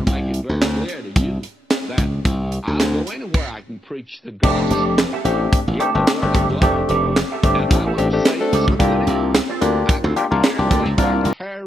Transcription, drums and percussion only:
0.07 kick loud
0.07 closed hi-hat medium
0.34 closed hi-hat medium
0.62 snare loud
0.62 clap medium
0.62 closed hi-hat medium
0.88 closed hi-hat medium
1.16 kick loud
1.16 closed hi-hat loud
1.43 closed hi-hat medium
1.70 snare medium
1.70 clap medium
1.70 closed hi-hat medium
1.98 kick medium
1.98 closed hi-hat medium
2.25 kick loud
2.25 closed hi-hat medium
2.52 closed hi-hat medium
2.80 snare medium
2.80 clap medium
2.80 closed hi-hat medium
3.07 closed hi-hat medium
3.34 kick loud
3.34 crash medium
4.43 kick loud
4.43 crash loud
4.71 closed hi-hat medium
4.98 snare loud
4.98 clap medium
4.98 closed hi-hat loud
5.25 closed hi-hat medium
5.53 kick loud
5.53 closed hi-hat loud
5.80 closed hi-hat medium
6.07 snare loud
6.07 clap medium
6.07 closed hi-hat loud
6.35 kick loud
6.35 closed hi-hat medium
6.62 kick loud
6.62 closed hi-hat medium
6.89 closed hi-hat medium
7.16 snare loud
7.16 clap medium
7.16 closed hi-hat medium
7.43 kick loud
7.43 closed hi-hat medium
7.71 kick loud
7.71 closed hi-hat loud
7.98 closed hi-hat medium
8.25 snare loud
8.25 clap medium
8.25 closed hi-hat loud
8.53 closed hi-hat medium
8.68 kick medium
8.80 kick loud
8.80 closed hi-hat medium
9.07 closed hi-hat medium
9.35 snare loud
9.35 clap medium
9.35 closed hi-hat loud
9.62 closed hi-hat loud
9.89 kick loud
9.89 closed hi-hat loud
10.16 closed hi-hat medium
10.43 snare loud
10.43 clap medium
10.43 closed hi-hat medium
10.71 kick loud
10.71 closed hi-hat medium
10.98 kick loud
10.98 closed hi-hat medium
11.25 closed hi-hat medium

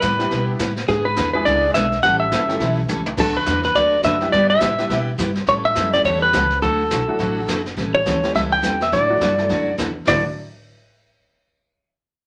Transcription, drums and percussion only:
0.02 kick soft
0.02 snare medium
0.02 hi-hat pedal medium
0.19 snare soft
0.31 brush sweep soft
0.31 kick soft
0.31 snare soft
0.59 kick soft
0.59 snare medium
0.59 hi-hat pedal medium
0.76 snare soft
0.88 brush sweep soft
0.88 kick soft
0.88 snare soft
1.16 kick soft
1.16 snare medium
1.16 hi-hat pedal medium
1.46 brush sweep soft
1.46 kick soft
1.46 snare soft
1.74 kick soft
1.74 snare medium
1.74 hi-hat pedal medium
1.92 snare soft
2.03 brush sweep soft
2.03 kick soft
2.03 snare soft
2.32 kick soft
2.32 snare medium
2.32 hi-hat pedal medium
2.49 snare soft
2.60 brush sweep medium
2.60 kick soft
2.60 snare soft
2.89 hi-hat pedal medium
2.89 high tom medium
3.06 high tom medium
3.18 brush sweep soft
3.18 kick medium
3.18 snare soft
3.18 crash medium
3.46 kick soft
3.46 snare medium
3.46 hi-hat pedal medium
3.63 snare soft
3.75 brush sweep medium
3.75 kick soft
3.75 snare soft
4.03 kick soft
4.03 snare medium
4.03 hi-hat pedal medium
4.20 snare soft
4.32 brush sweep soft
4.32 kick soft
4.32 snare soft
4.60 kick soft
4.60 snare medium
4.60 hi-hat pedal medium
4.78 snare soft
4.90 brush sweep medium
4.90 kick soft
4.90 snare medium
5.18 kick soft
5.18 snare medium
5.18 hi-hat pedal medium
5.35 snare soft
5.47 brush sweep soft
5.47 kick soft
5.47 snare soft
5.75 kick soft
5.75 snare medium
5.75 hi-hat pedal medium
5.93 snare soft
6.04 brush sweep soft
6.04 kick soft
6.04 snare soft
6.33 kick soft
6.33 snare medium
6.33 hi-hat pedal medium
6.50 snare soft
6.62 brush sweep soft
6.62 kick soft
6.62 snare soft
6.91 kick soft
6.91 snare medium
6.91 hi-hat pedal medium
7.19 brush sweep medium
7.19 kick soft
7.19 snare soft
7.48 kick soft
7.48 snare medium
7.48 hi-hat pedal medium
7.66 snare soft
7.77 brush sweep soft
7.77 kick soft
7.77 snare soft
8.06 kick soft
8.06 snare medium
8.06 hi-hat pedal medium
8.23 snare soft
8.35 brush sweep medium
8.35 kick soft
8.35 snare soft
8.63 kick soft
8.63 snare medium
8.63 hi-hat pedal medium
8.81 snare soft
8.92 brush sweep soft
8.92 kick soft
8.92 snare soft
9.21 kick soft
9.21 snare medium
9.21 hi-hat pedal medium
9.38 snare soft
9.50 brush sweep soft
9.50 kick soft
9.50 snare soft
9.78 kick soft
9.78 snare medium
9.78 hi-hat pedal medium
10.07 snare medium
10.07 floor tom medium
10.07 open hi-hat medium

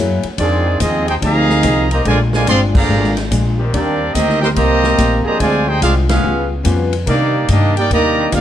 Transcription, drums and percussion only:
0.23 ride medium
0.38 kick soft
0.38 ride medium
0.80 kick soft
0.80 hi-hat pedal medium
0.80 ride medium
1.08 ride medium
1.22 kick soft
1.22 ride medium
1.50 snare medium
1.63 kick soft
1.63 hi-hat pedal medium
1.63 ride medium
1.91 ride medium
2.05 kick soft
2.05 ride medium
2.33 snare medium
2.47 kick soft
2.47 hi-hat pedal medium
2.47 ride medium
2.75 kick loud
2.75 crash medium
3.04 snare soft
3.17 snare medium
3.17 ride medium
3.31 kick soft
3.31 hi-hat pedal medium
3.31 ride medium
3.73 kick soft
3.73 ride medium
4.15 kick soft
4.15 hi-hat pedal medium
4.15 ride medium
4.29 snare soft
4.43 snare medium
4.56 kick soft
4.56 ride medium
4.83 snare medium
4.98 kick soft
4.98 hi-hat pedal medium
4.98 ride medium
5.40 kick soft
5.40 ride medium
5.82 kick soft
5.82 hi-hat pedal medium
5.82 ride medium
6.09 snare medium
6.09 ride medium
6.65 kick soft
6.65 hi-hat pedal medium
6.65 ride medium
6.93 ride medium
7.07 kick soft
7.07 ride medium
7.48 kick soft
7.48 hi-hat pedal medium
7.48 ride medium
7.77 ride medium
7.91 kick soft
7.91 ride medium
8.32 kick soft
8.32 hi-hat pedal medium
8.32 ride medium

